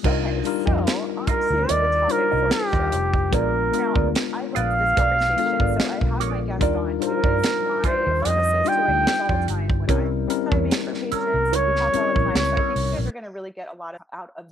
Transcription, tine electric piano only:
X:1
M:4/4
L:1/8
Q:"Swing 16ths" 1/4=73
K:Cm
V:1 name="Tine electric piano"
[G,DEFB] [G,DEFB]4 [G,DEFc]3 | [A,_CDFB] [A,CDFB]4 [A,CDF=AB]3 | [G,DEFB] [G,DEFc]4 [G,DEFG]3 | [G,C_D=EB] [G,CDEB]4 [G,CDEB]3 |]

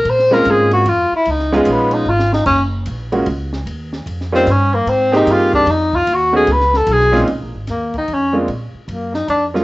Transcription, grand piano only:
X:1
M:3/4
L:1/8
Q:"Swing" 1/4=149
K:Bbm
V:1 name="Grand piano"
z [A,B,CDF]3 z2 | z [A,_CDEF]3 z2 | z3 [A,B,DFG] z2 | z3 [=G,B,DEF] z2 |
z [B,CE=GA]3 z2 | z [=A,=B,^C^D^F] z3 [_B,,_A,=C^CD=F] | z4 z [A,B,C=DF] | z4 z [G,A,B,DF] |]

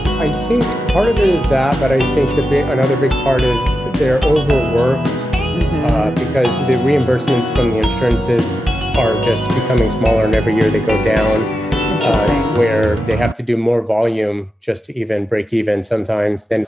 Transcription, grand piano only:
X:1
M:4/4
L:1/16
Q:1/4=108
K:G#m
V:1 name="Grand piano"
[G,DFB]3 z [G,DFAB]4- [G,DFAB] z4 z [B,=DBf]2- | [B,=DBf]3 z [F,DFc]4- [F,DFc] z6 z | [G,Bde]3 z [G,DGB]4- [G,DGB] z4 z [A,EFc]2- | [A,EFc]3 z [A,EFc]4- [A,EFc] z6 z |
[G,DFB]3 z [G,DF=c^c]4- [G,DF=c^c] z4 z [=G,=DFB]2 | [=G,,=G,=DFB]2 z2 [G,DFB]2 z [G,DFB] [A,EFc]2 z6 |]
V:2 name="Grand piano" clef=bass
G,,6 z8 =G,,2- | =G,,4 z12 | B,,6 z8 z2 | z16 |
G,,6 z8 =G,,2 | z16 |]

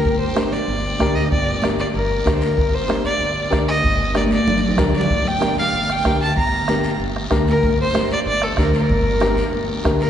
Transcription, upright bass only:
X:1
M:4/4
L:1/8
Q:1/4=190
K:Gm
V:1 name="Upright bass" clef=bass
G,,,4 G,,,2 D,,2 | G,,,4 G,,,2 D,,2 | G,,,4 G,,,2 D,,2 | G,,,4 G,,,2 D,,2 |
G,,,4 G,,,2 D,,2 | G,,,4 G,,,2 D,,2 | G,,,4 G,,,2 D,,2 | G,,,4 G,,,2 D,,2 |]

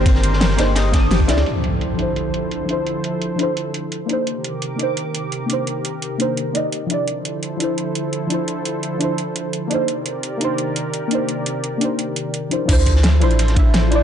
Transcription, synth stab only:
X:1
M:4/4
L:1/8
Q:1/4=171
K:Dphr
V:1 name="Synth stab"
[E,B,Dc]3 [B,DEc]2 [E,B,e']2 [F,D=Ed]- | [F,D=Ed] z2 [F,DEc]4 [F,DEc]- | [F,D=Ec]3 [F,DEc]4 [B,D_Ec]- | [B,DEc]3 [B,DEc]4 [B,DEc]- |
[B,DEc]3 [B,DEc]2 [B,Ede]2 [F,D=Ed]- | [F,D=Ed]3 [F,DEc]4 [F,DEc]- | [F,D=Ec]3 [F,DEc]4 [B,D_Ec]- | [B,DEc]3 [B,DEc]4 [B,DEc]- |
[B,DEc]3 [B,DEc]4 [F,D=Ec] | [F,D=Ec]3 [F,DEc]2 [F,DE=e]2 [F,DEd] |]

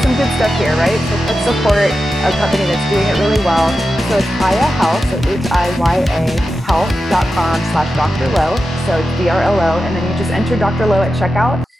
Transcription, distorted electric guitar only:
X:1
M:4/4
L:1/16
Q:1/4=144
K:Em
V:1 name="Distorted electric guitar" clef=bass
[E,,B,,E,]2 [E,,B,,E,]2 [E,,B,,E,]2 [E,,B,,E,]2 [E,,B,,E,]2 [E,,B,,E,]2 [E,,B,,E,]2 [E,,B,,E,]2 | [D,A,D]2 [D,A,D]2 [D,A,D]2 [D,A,D]2 [D,A,D]2 [D,A,D]2 [D,A,D]2 [D,A,D]2 | [C,G,C]2 [C,G,C]2 [C,G,C]2 [C,G,C]2 [B,,F,B,]2 [B,,F,B,]2 [B,,F,B,]2 [B,,F,B,]2 | [E,,B,,] [E,,B,,] [F,,^C,] [E,,B,,] [E,,B,,] [A,,E,A,]2 [E,,B,,] [E,,B,,] [E,,B,,] [A,,E,] [E,,B,,] [E,,B,,] [E,,B,,] [E,,B,,] z |
[G,,D,G,]2 [E,B,E]2 [C,G,] [B,,F,] [E,,B,,E,]2 [A,,E,A,]2 [E,,B,,E,]2 [G,,D,G,]2 [E,,B,,] [F,,^C,] | [E,,B,,E,] z [E,,B,,E,]12- [E,,B,,E,]2- | [E,,B,,E,]16 |]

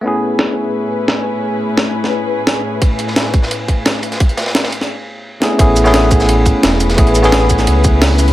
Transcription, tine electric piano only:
X:1
M:4/4
L:1/16
Q:1/4=173
K:A
V:1 name="Tine electric piano"
[A,B,CEG]16- | [A,B,CEG]16- | [A,B,CEG]16- | [A,B,CEG]12- [A,B,CEG]2 [A,B,CEG]2 |
[A,B,CEG]3 [A,B,CEG] z12 | [A,B,CEG]3 [A,B,CEG] z12 |]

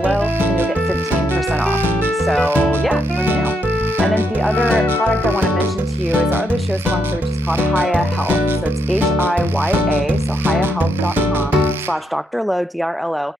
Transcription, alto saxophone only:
X:1
M:4/4
L:1/8
Q:1/4=167
K:D
V:1 name="Alto saxophone"
C E3 A2 E F- | F G2 A2 B E2 | D F3 A2 E F- | F6 z2 |
z8 | z8 | z8 | z8 |
z8 |]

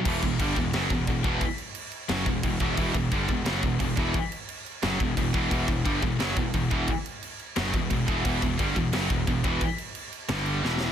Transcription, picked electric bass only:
X:1
M:4/4
L:1/8
Q:1/4=176
K:Em
V:1 name="Picked electric bass" clef=bass
E,,, E,,, G,,, E,,, F,,, E,,, E,,, E,,, | z4 F,,, E,,, E,,, E,,, | E,,, E,,, G,,, E,,, F,,, E,,, E,,, E,,, | z4 F,,, E,,, E,,, E,,, |
E,,, E,,, G,,, E,,, F,,, E,,, E,,, E,,, | z4 F,,, E,,, E,,, E,,, | E,,, E,,, G,,, E,,, F,,, E,,, E,,, E,,, | z4 G,,,2 E,,,2 |]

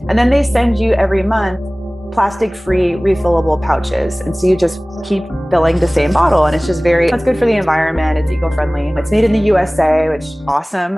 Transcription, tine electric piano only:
X:1
M:4/4
L:1/16
Q:"Swing 16ths" 1/4=91
K:Cm
V:1 name="Tine electric piano"
[A,Fc]3 [A,Fc]4- [A,Fc] [A,Fd]8 | [A,Fc]3 [A,Fc]4- [A,Fc] [A,Fd]6 [A,Fd]2 | [E,Dc]3 [E,cd]4- [E,cd] [E,Dd]8 | [E,Dc]3 [E,Dc]4- [E,Dc] [E,Dd]8 |]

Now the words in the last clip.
And then they send you every month plastic free refillable pouches. And so you just keep filling the same bottle. And it's just very, it's good for the environment. It's eco friendly. It's made in the USA, which awesome.